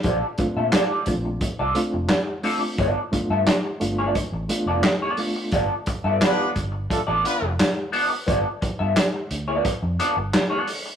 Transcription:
<<
  \new Staff \with { instrumentName = "Clean electric guitar" } { \time 4/4 \key g \mixolydian \tempo 4 = 88 <c' f' a' d''>16 r8 <c' f' a' e''>16 <c' f' a' d''>8 r8. <c' f' a' d''>16 r4 <c' f' a' d''>16 r16 | <b f' a' d''>16 r8 <b f' a' e''>16 r8. <b f' a' d''>16 r8. <b f' a' d''>16 r16 <b f' a' d''>16 r8 | <b f' a' d''>16 r8 <b f' a' e''>16 <b f' a' d''>8 r8. <b f' a' d''>16 r4 <b f' a' d''>16 r16 | <b f' a' d''>16 r8 <b f' a' e''>16 r8. <b f' a' d''>16 r8 <b f' a' d''>16 r8 <b f' a' d''>16 r8 | }
  \new Staff \with { instrumentName = "Horn section" } { \time 4/4 \key g \mixolydian r1 | r1 | r8. <d' a' b' d''>16 <b d' f' b'>8 r8 <a d' f' a'>16 r16 <b d' f' b'>8 r4 | r1 | }
  \new Staff \with { instrumentName = "Reed electric piano" } { \time 4/4 \key g \mixolydian r8 <a c' d' f'>8 r8 <a c' d' f'>8 r8 <a c' d' f'>8 r8 <a c' d' f'>8 | r8 <a b d' f'>8 r8 <a b d' f'>8 r8 <a b d' f'>8 r8 <a b d' f'>8 | r1 | r1 | }
  \new Staff \with { instrumentName = "Fingered electric bass" } { \clef bass \time 4/4 \key g \mixolydian bes,,16 r8 bes,16 r8 bes,,8 r16 c,16 r16 f,,16 r4 | g,,16 r8 g,16 r8 g,,8 r16 a,,16 r16 f,,16 r4 | g,,16 r8 g,16 r8 g,,8 r16 a,,16 r16 f,,16 r4 | g,,16 r8 g,16 r8 d,8 r16 f,16 r16 g,,16 r4 | }
  \new DrumStaff \with { instrumentName = "Drums" } \drummode { \time 4/4 <hh bd>8 <hh bd>8 <hc hh sn>8 <hh bd>8 <hh bd>8 hh8 <hc hh sn>8 hho8 | <hh bd>8 <hh bd>8 <hc hh sn>8 hh8 <hh bd>8 hh8 <hc hh sn>8 hho8 | <hh bd>8 <hh bd>8 <hc hh sn>8 <hh bd>8 <hh bd>8 hh8 <hc hh sn>8 hho8 | <hh bd>8 <hh bd>8 <hc hh sn>8 hh8 <hh bd>8 hh8 <hc hh sn>8 hho8 | }
>>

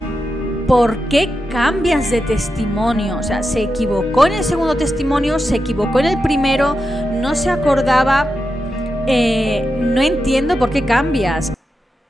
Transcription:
<<
  \new Staff \with { instrumentName = "Soft synth lead" } { \time 4/4 \key ees \major \tempo 4 = 83 g'4. r8 g'4. r8 | ees''4 ces''4 bes'4 ces''8. r16 | g''4 ees''4 d''4 ees''8. r16 | ees''4 c''8 c''8 bes'4. r8 | }
  \new Staff \with { instrumentName = "String machine" } { \time 4/4 \key ees \major << { <bes d' f' g'>1 | <ces' ees' aes' bes''>1 | <bes f' g'>1 | <c' bes'>1 | } \\ { ees1 | ees1~ | ees1~ | ees1 | } >> }
  \new Staff \with { instrumentName = "Clean electric guitar" } { \time 4/4 \key ees \major bes8 bes8 g'8 d'8 bes8 f'16 g'16 d'8 bes8 | aes8 ces'4 ees'8 ces'4 ees'8 ces'8 | bes8 bes8 g'4 bes8 g'4 bes8 | bes8 bes8 g'8 ees'8 bes8 g'8 ees'8 bes8 | }
  \new Staff \with { instrumentName = "Sub bass" } { \clef bass \time 4/4 \key ees \major ees,,8. ees,,16 ees,,4. f,,4. | ees,,8. ees,,16 ees,,4. g,,4. | ees,,8. ees,,16 ees,,4. f,,4. | ees,,8. ees,,16 ees,,4. g,,4. | }
>>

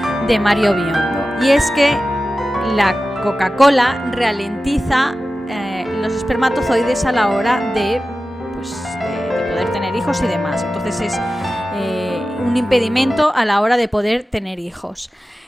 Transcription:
\new Staff \with { instrumentName = "Grand piano" } { \time 6/8 \key f \major \tempo 4. = 64 << { <d'' d'''>8. <e'' e'''>16 <f'' f'''>8 <g'' g'''>8. <a'' a'''>16 <bes'' bes'''>8 | <bes' bes''>8. <ces'' ces'''>16 <des'' des'''>8 <d'' d'''>8 <e'' e'''>4 | <f'' f'''>2~ <f'' f'''>8 r8 | a'8. bes'16 c''16 e''16 d''8 f''16 e''16 f''16 a''16 |
g''4.~ g''16 f''16 e''16 d''16 c''16 a'16 | bes'8. c''16 d''8 e''8. f''16 g''8 | a''2~ a''8. e''16 | } \\ { d,16 f'16 g'16 f'16 d'16 f'16 bes16 f'16 d'16 f'16 e'16 f'16 | des,16 f'16 g'16 f'16 ces'16 f'16 c,16 g'16 a'16 g'16 c'16 g'16 | f,16 f'16 g'16 f'16 c'16 f'16 a16 f'16 c'16 f'16 e'16 f'16 | f,8 a8 f'8 a8 c'8 a8 |
e,8 bes8 <c' g'>8 f,8 a8 <c' f'>8 | g,8 f8 d'8 bes8 f'8 bes8 | fis,8 a8 <c' d'>8 g,8 g8 <bes d'>8 | } >> }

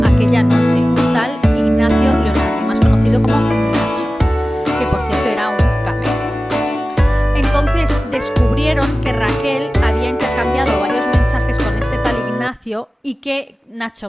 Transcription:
<<
  \new Staff \with { instrumentName = "Pedal steel guitar" } { \time 3/4 \key d \major \tempo 4 = 130 <e b>2~ <e b>8 r8 | <a d'>4. <cis' e'>16 <d' fis'>8. <a cis'>8~ | <a cis'>4. <b' d''>4. | <fis' a'>4 <fis' b'>4 <a' cis''>8 <b' d''>8~ |
<b' d''>2~ <b' d''>8 r8 | <b' d''>4 <d'' g''>8 <cis'' e''>8 <b' d''>8 <a' cis''>8~ | <a' cis''>4 r8 <a' cis''>4. | <fis' a'>4 <fis' b'>4 <a' cis''>8 <b' d''>8~ |
<b' d''>4. <b' d''>4. | }
  \new Staff \with { instrumentName = "Steel-string acoustic guitar" } { \time 3/4 \key d \major << { r4 <e a cis' e'>8 <cis' e'>8 <e a cis' e'>8 <cis' e'>8 | r4 <fis a e' fis'>4 <fis a e' fis'>8 <e' fis'>8 | r4 <e a cis' e'>8 <cis' e'>8 <e a cis' e'>8 <cis' e'>8 | r4 <d a d' fis'>8 <d' fis'>8 <d a d' fis'>8 <d' fis'>8 |
r4 <d a d' fis'>8 <d' fis'>8 <d a d' fis'>8 <d' fis'>8 | r2. | r2. | r4 <d a d' fis'>8 <d' fis'>8 <d a d' fis'>4 |
r2. | } \\ { a,2 r4 | d2 r4 | a,2 r4 | d2 r4 |
a,2 r4 | g,4 fis,4 g,4 | a,4 b,4 cis4 | d2 r4 |
a,4 cis4 b,4 | } >> }
  \new Staff \with { instrumentName = "Upright bass" } { \clef bass \time 3/4 \key d \major a,,2. | d,2. | a,,2. | d,2. |
a,,2. | g,,2. | a,,2. | d,2. |
a,,2. | }
  \new DrumStaff \with { instrumentName = "Drums" } \drummode { \time 3/4 <bd cymr>8 cymr8 cymr4 <cymr sn>4 | <bd cymr>4 cymr4 <cymr sn>4 | <bd cymr>8 cymr8 cymr4 <cymr sn>4 | <hh bd>4 <hh sn>4 <hh sn>4 |
<hh bd>4 <hh sn>4 <hh sn>4 | <hh bd>4 <hh sn>4 <hh sn>4 | <hh bd>4 <hh sn>4 <hh sn>4 | <hh bd>4 <hh sn>4 <hh sn>4 |
<hh bd>4 <hh sn>4 <hh sn>4 | }
>>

